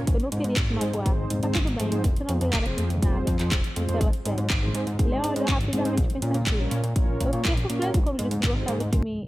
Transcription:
0.07 G#1, kick, closed hi-hat
0.20 closed hi-hat
0.32 G#2 C4 D#4 G#4 C5, closed hi-hat
0.44 G#2, closed hi-hat
0.57 G#1, kick, clap, closed hi-hat
0.69 G#2 C4 D#4 G#4 C5
0.81 G#2, closed hi-hat
0.93 G#2, closed hi-hat
1.06 G#1 G#2 C4 D#4 G#4 C5, kick, closed hi-hat
1.30 G#2, closed hi-hat
1.43 G#2 C4 D#4 G#4 C5, closed hi-hat
1.55 G#1, kick, clap, closed hi-hat
1.67 closed hi-hat
1.79 G#2 F3 C4 D#4 G#4 C5, closed hi-hat
1.92 G#2, closed hi-hat
2.04 F1, kick, closed hi-hat
2.16 closed hi-hat
2.29 F2 F3 C4 F4 G#4 C5, closed hi-hat
2.41 F2, closed hi-hat
2.53 F1, kick, clap, closed hi-hat
2.66 F3 C4 F4 G#4 C5, closed hi-hat
2.78 F2, closed hi-hat
2.90 F2, closed hi-hat
3.02 F1 F3 C4 F4 G#4 C5, kick, closed hi-hat
3.27 F2, kick, closed hi-hat
3.39 F2 F3 C4 F4 G#4 C5, clap, closed hi-hat
3.52 F1, kick, clap, closed hi-hat
3.64 closed hi-hat
3.76 F2 G#2 C4 F4 G#4 C5, closed hi-hat
3.88 F2, closed hi-hat
4.01 G#1, kick, closed hi-hat
4.13 closed hi-hat
4.25 G#2 C4 D#4 G#4 C5, closed hi-hat
4.38 G#2, closed hi-hat
4.50 G#1, kick, clap, closed hi-hat
4.62 G#2 C4 D#4 G#4 C5
4.75 G#2, closed hi-hat
4.87 G#2, closed hi-hat
4.99 G#1 G#2 C4 D#4 G#4 C5, kick, closed hi-hat
5.24 G#2, closed hi-hat
5.36 G#2 C4 D#4 G#4 C5, closed hi-hat
5.48 G#1, kick, clap, closed hi-hat
5.61 closed hi-hat
5.73 G#2 C4 D#4 G#4 C5, closed hi-hat
5.85 G#2, closed hi-hat
5.97 A#1, kick, closed hi-hat
6.10 closed hi-hat
6.22 A#2 C#4 F4 A#4 C#5, closed hi-hat
6.34 A#2, closed hi-hat
6.47 A#1, kick, clap, closed hi-hat
6.59 A#2 C#4 F4 A#4 C#5
6.71 A#2, closed hi-hat
6.83 A#2, closed hi-hat
6.96 A#1 A#2 C#4 F4 A#4 C#5, kick, closed hi-hat
7.20 A#2, kick, closed hi-hat
7.33 A#2 C#4 F4 A#4 C#5, closed hi-hat
7.45 A#1, kick, clap, closed hi-hat
7.57 closed hi-hat
7.70 A#2 C#4 F4 A#4 C#5, closed hi-hat
7.82 A#2, closed hi-hat
7.94 G#1, kick, closed hi-hat
8.07 closed hi-hat
8.19 G#2 C4 D#4 G#4 C5, closed hi-hat
8.31 G#2, closed hi-hat
8.43 G#1, kick, clap, closed hi-hat
8.56 G#2 C4 D#4 G#4 C5
8.68 G#2, closed hi-hat
8.80 G#2, closed hi-hat
8.93 G#1 G#2 C4 D#4 G#4 C5, kick, closed hi-hat

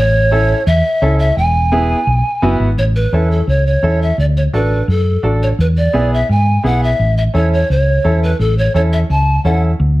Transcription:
Already playing: A1 C#5
0.31 C#4 E4 A4
0.67 E2 E5
1.02 C#2 C#4 E4 A4
1.19 E5
1.37 E1 G#5
1.72 B3 E4 G#4
2.07 B1
2.42 F#1 B3 E4 F#4
2.59 G#1
2.77 A1 C#5
2.96 B4
3.12 E2 C#4 E4 A4
3.31 A4
3.47 C#2 C#5
3.66 C#5
3.83 E2 C#4 E4 A4
4.02 E5
4.18 D2 D5
4.37 C#5
4.53 A1 D4 F#4 A4 B4
4.88 F#2 A4
5.23 A1 D4 F#4 A4
5.43 C#5
5.58 E2 B4
5.77 D5
5.93 B1 B3 E4 G#4
6.14 E5
6.29 G#2 G#5
6.63 B1 B3 E4 G#4 F#5
6.84 E5
6.99 A1
7.17 E5
7.34 E2 C#4 E4 A4 C#5
7.53 C#5
7.70 C#2 C#5
8.04 E2 C#4 E4 A4
8.23 B4
8.39 A1 A4
8.58 C#5
8.74 E2 C#4 E4 A4 C#5
8.93 E5
9.10 C#2 A5
9.44 E2 C#4 E4 A4 F#5
9.80 D2

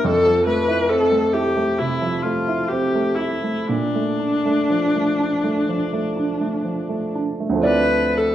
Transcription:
0.04 F2 A4
0.26 F3
0.46 A3 B4
0.68 E4
0.89 C4 A4
1.11 A3
1.33 E4 G4
1.56 A3
1.78 C3 E4
2.01 F3
2.22 A3 F4
2.48 E4
2.68 C4 G4
2.95 A3
3.15 E4
3.19 E4
3.44 A3
3.67 A#2 D4
3.95 A3
4.20 D4
4.45 A3
4.70 F3
4.95 A3
5.20 D4
5.44 A3
5.69 F3
5.93 A3
6.17 D4
6.41 A3
6.65 F3
6.89 A3
7.15 D4
7.40 A3
7.50 D2 F3
7.55 A3 C4
7.62 E4 B4 D5
8.17 A4

